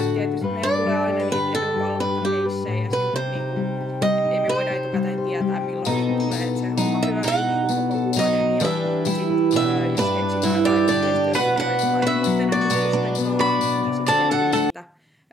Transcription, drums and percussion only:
5.85 tambourine medium
6.31 tambourine medium
6.55 tambourine soft
6.77 tambourine medium
7.23 tambourine medium
7.69 tambourine medium
7.91 tambourine soft
8.13 tambourine loud
8.60 tambourine medium
9.05 tambourine medium
9.51 tambourine medium
9.97 tambourine medium
10.31 tambourine soft
10.42 tambourine medium
10.66 tambourine soft
10.76 tambourine soft
10.88 tambourine medium
11.00 tambourine soft
11.34 tambourine medium
11.79 tambourine medium
12.24 tambourine loud
12.70 tambourine loud
13.15 tambourine medium
13.61 tambourine medium
14.06 tambourine medium
14.52 tambourine medium

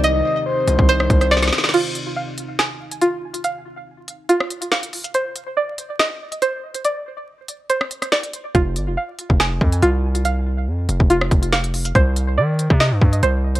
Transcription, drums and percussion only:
0.04 closed hi-hat medium
0.68 closed hi-hat medium
0.79 kick loud
0.89 closed hi-hat medium
1.00 cross-stick loud
1.10 kick loud
1.10 closed hi-hat medium
1.21 cross-stick medium
1.21 closed hi-hat medium
1.31 snare medium
1.37 snare medium
1.43 snare medium
1.43 closed hi-hat medium
1.48 snare medium
1.53 snare medium
1.53 closed hi-hat medium
1.58 snare medium
1.64 snare loud
1.69 snare loud
1.74 closed hi-hat medium
1.74 crash loud
1.95 closed hi-hat medium
2.38 closed hi-hat medium
2.59 snare loud
2.59 closed hi-hat medium
2.91 closed hi-hat medium
3.02 closed hi-hat medium
3.34 closed hi-hat medium
3.44 closed hi-hat medium
4.08 closed hi-hat medium
4.29 closed hi-hat medium
4.40 cross-stick loud
4.50 closed hi-hat medium
4.62 closed hi-hat medium
4.72 snare loud
4.83 closed hi-hat medium
4.93 closed hi-hat soft
4.93 open hi-hat medium
5.04 closed hi-hat medium
5.14 closed hi-hat medium
5.36 closed hi-hat medium
5.78 closed hi-hat medium
5.99 snare loud
5.99 closed hi-hat medium
6.32 closed hi-hat medium
6.42 closed hi-hat medium
6.75 closed hi-hat medium
6.85 closed hi-hat medium
7.48 closed hi-hat medium
7.70 closed hi-hat medium
7.81 cross-stick loud
7.91 closed hi-hat medium
8.02 cross-stick medium
8.02 closed hi-hat medium
8.12 snare loud
8.23 closed hi-hat medium
8.33 closed hi-hat medium
8.55 kick loud
8.55 closed hi-hat medium
8.76 closed hi-hat medium
9.19 closed hi-hat medium
9.30 kick medium
9.40 snare loud
9.40 closed hi-hat medium
9.61 kick medium
9.72 closed hi-hat medium
9.82 closed hi-hat medium
10.15 closed hi-hat medium
10.25 closed hi-hat medium
10.89 closed hi-hat medium
11.00 kick loud
11.10 closed hi-hat medium
11.21 cross-stick loud
11.31 kick loud
11.31 closed hi-hat medium
11.43 closed hi-hat medium
11.53 snare loud
11.64 closed hi-hat medium
11.74 closed hi-hat soft
11.74 open hi-hat medium
11.85 closed hi-hat medium
11.95 kick loud
11.95 closed hi-hat medium
12.16 closed hi-hat medium
12.59 closed hi-hat medium
12.70 kick medium
12.80 snare loud
12.80 closed hi-hat medium
13.01 kick loud
13.13 closed hi-hat medium
13.23 closed hi-hat medium
13.55 closed hi-hat medium

